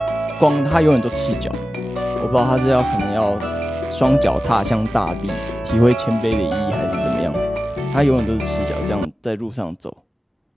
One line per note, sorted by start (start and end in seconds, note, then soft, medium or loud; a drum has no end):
0.00 0.64 A1 medium
0.00 0.26 C#4 medium
0.00 0.26 E5 loud
0.08 0.70 E3 medium
0.08 0.70 A3 medium
0.08 0.70 C#4 medium
0.08 0.48 E4 medium
0.08 0.69 E4 medium
0.08 high bongo medium
0.08 long guiro medium
0.08 maracas medium
0.28 0.49 C#4 medium
0.28 0.50 E5 medium
0.28 high bongo soft
0.28 claves medium
0.28 maracas soft
0.49 0.69 A3 medium
0.49 0.70 C#5 medium
0.49 0.69 C#5 medium
0.49 high bongo medium
0.49 short guiro medium
0.49 maracas medium
0.70 1.09 E2 medium
0.70 1.50 A3 medium
0.70 0.92 A3 medium
0.70 0.91 C#4 medium
0.70 0.90 E4 medium
0.70 1.50 C#5 medium
0.70 1.11 E5 medium
0.70 high bongo soft
0.70 short guiro medium
0.70 maracas soft
0.91 muted nylon-string guitar stroke medium
0.91 high bongo medium
0.91 long guiro medium
0.91 claves medium
0.91 maracas medium
1.12 1.31 C#2 medium
1.12 1.34 A3 medium
1.12 1.33 C#4 medium
1.12 1.32 E4 medium
1.12 1.32 C#5 medium
1.12 maracas soft
1.32 2.30 B1 medium
1.32 1.74 E3 soft
1.32 1.75 A3 soft
1.32 1.75 C#4 soft
1.32 1.53 E5 medium
1.32 high bongo medium
1.32 short guiro medium
1.32 maracas medium
1.36 1.75 E4 soft
1.53 1.94 B4 medium
1.53 low bongo medium
1.53 short guiro medium
1.53 maracas soft
1.74 2.36 B2 medium
1.74 2.37 F#3 medium
1.74 2.39 B3 medium
1.74 2.38 D4 medium
1.74 2.36 F#4 medium
1.74 high bongo medium
1.74 long guiro medium
1.74 claves medium
1.74 maracas medium
1.95 2.54 B3 medium
1.95 2.36 F#4 medium
1.95 2.58 D5 medium
1.95 high bongo soft
1.95 maracas soft
2.16 high bongo medium
2.16 short guiro medium
2.16 maracas medium
2.37 2.95 D2 medium
2.37 2.58 F#3 medium
2.37 2.58 B3 medium
2.37 2.78 D4 medium
2.37 2.58 D4 medium
2.37 2.57 F#4 medium
2.37 high bongo soft
2.37 short guiro medium
2.37 maracas soft
2.57 2.77 D4 medium
2.57 2.78 F#5 medium
2.57 muted nylon-string guitar stroke soft
2.57 high bongo medium
2.57 long guiro medium
2.57 claves medium
2.57 maracas medium
2.78 2.98 F#3 medium
2.78 2.99 B3 medium
2.78 2.99 D4 medium
2.78 2.98 E4 medium
2.78 2.98 F#4 medium
2.78 2.99 F#4 medium
2.78 3.00 G5 medium
2.78 maracas soft
2.99 3.97 E2 medium
2.99 3.40 F#3 soft
2.99 3.40 B3 soft
2.99 3.38 D4 medium
2.99 3.41 F#4 soft
2.99 3.40 D5 medium
2.99 3.39 F#5 medium
2.99 high bongo soft
2.99 low bongo medium
2.99 short guiro medium
2.99 claves medium
2.99 maracas medium
3.20 short guiro medium
3.20 maracas soft
3.40 4.02 B2 medium
3.40 4.03 D3 medium
3.40 4.03 G#3 medium
3.40 3.99 B3 medium
3.40 4.03 B3 medium
3.40 3.81 D4 medium
3.40 4.02 E4 medium
3.40 4.00 E5 medium
3.40 high bongo medium
3.40 long guiro medium
3.40 maracas medium
3.61 high bongo soft
3.61 claves medium
3.61 maracas soft
3.82 4.03 B4 medium
3.82 high bongo medium
3.82 short guiro medium
3.82 maracas medium
4.03 4.42 B1 medium
4.03 4.23 D3 medium
4.03 4.24 G#3 medium
4.03 4.82 B3 medium
4.03 4.24 B3 medium
4.03 4.23 E4 medium
4.03 4.43 D5 medium
4.03 4.83 D5 medium
4.03 high bongo soft
4.03 short guiro medium
4.03 maracas soft
4.24 muted nylon-string guitar stroke medium
4.24 high bongo medium
4.24 long guiro medium
4.24 claves medium
4.24 maracas medium
4.44 4.64 B1 medium
4.44 4.64 D3 medium
4.44 4.65 G#3 medium
4.44 4.65 B3 medium
4.44 4.65 E4 medium
4.44 4.65 B4 medium
4.44 maracas soft
4.65 5.63 A1 medium
4.65 5.06 D3 soft
4.65 5.07 G#3 soft
4.65 5.07 B3 soft
4.65 5.07 E4 soft
4.65 4.85 D5 medium
4.65 high bongo soft
4.65 low bongo medium
4.65 short guiro medium
4.65 maracas medium
4.85 5.26 G4 medium
4.85 short guiro medium
4.85 maracas soft
5.07 5.91 E3 medium
5.07 5.69 G3 medium
5.07 5.69 C#4 medium
5.07 5.69 E4 medium
5.07 high bongo medium
5.07 long guiro medium
5.07 claves medium
5.07 maracas medium
5.28 5.86 A3 medium
5.28 5.68 E4 medium
5.28 5.87 C#5 medium
5.28 high bongo soft
5.28 maracas soft
5.49 high bongo medium
5.49 short guiro medium
5.49 maracas medium
5.69 6.28 E2 medium
5.69 5.90 G3 medium
5.69 6.09 C#4 medium
5.69 5.90 C#4 medium
5.69 5.89 E4 medium
5.69 high bongo soft
5.69 short guiro medium
5.69 maracas soft
5.89 6.48 C#4 medium
5.89 6.48 E5 medium
5.89 muted nylon-string guitar stroke medium
5.89 high bongo medium
5.89 long guiro medium
5.89 claves medium
5.89 maracas medium
6.10 6.32 G3 medium
6.10 6.32 C#4 medium
6.10 6.31 E4 medium
6.10 maracas soft
6.31 7.29 D2 medium
6.31 6.73 E3 soft
6.31 6.73 G3 soft
6.31 6.74 C#4 medium
6.31 6.74 E4 soft
6.31 6.72 C#5 medium
6.31 high bongo soft
6.31 low bongo medium
6.31 short guiro medium
6.31 claves medium
6.31 maracas medium
6.49 6.70 D4 medium
6.49 6.71 F#5 loud
6.49 maracas soft
6.53 short guiro medium
6.70 7.35 D3 medium
6.70 7.35 F#3 medium
6.70 6.91 A3 medium
6.70 7.13 D4 medium
6.70 6.91 E5 medium
6.70 high bongo medium
6.70 long guiro medium
6.70 maracas medium
6.74 7.35 A3 medium
6.74 7.35 E4 medium
6.74 7.34 F#4 medium
6.92 7.32 A3 medium
6.92 7.32 E5 loud
6.92 high bongo soft
6.92 claves medium
6.92 maracas soft
7.13 7.35 A4 medium
7.13 high bongo medium
7.13 short guiro medium
7.13 maracas medium
7.33 7.74 A1 medium
7.33 8.14 A3 medium
7.33 7.55 A3 medium
7.33 7.56 E4 medium
7.33 7.55 F#4 medium
7.33 8.14 D5 medium
7.33 7.76 D5 medium
7.33 high bongo soft
7.33 short guiro medium
7.33 maracas soft
7.38 7.55 F#3 medium
7.55 muted nylon-string guitar stroke medium
7.55 high bongo medium
7.55 long guiro medium
7.55 claves medium
7.55 maracas medium
7.76 7.96 C#2 medium
7.76 7.95 F#3 soft
7.76 7.97 A3 medium
7.76 7.97 E4 medium
7.76 7.97 F#4 medium
7.76 7.97 A4 medium
7.76 maracas soft
7.97 8.95 D2 medium
7.97 8.38 F#3 soft
7.97 8.39 A3 soft
7.97 8.39 E4 soft
7.97 8.39 F#4 soft
7.97 8.18 D5 medium
7.97 high bongo soft
7.97 low bongo medium
7.97 short guiro medium
7.97 maracas medium
8.18 8.39 A4 medium
8.18 high bongo medium
8.18 short guiro medium
8.18 maracas soft
8.39 8.59 D3 medium
8.39 8.60 F#3 medium
8.39 8.98 A3 medium
8.39 8.60 A3 medium
8.39 8.99 D4 medium
8.39 8.60 E4 medium
8.39 8.59 F#4 medium
8.39 high bongo medium
8.39 long guiro medium
8.39 claves medium
8.39 maracas medium
8.60 8.81 A3 soft
8.60 8.81 E4 soft
8.60 8.80 F#4 soft
8.60 9.01 A4 medium
8.60 high bongo soft
8.60 maracas soft
8.80 9.01 D3 medium
8.80 9.01 F#3 medium
8.80 9.01 A3 medium
8.80 9.01 E4 medium
8.80 9.00 F#4 medium
8.80 high bongo medium
8.80 short guiro medium
8.80 maracas medium
9.01 9.05 F#2 medium
9.01 9.05 F#4 medium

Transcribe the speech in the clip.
光他永远都赤脚。我不知道他是要可能要双脚踏向大地，体会谦卑的意义，还是怎么样。他永远都是赤脚这样在路上走。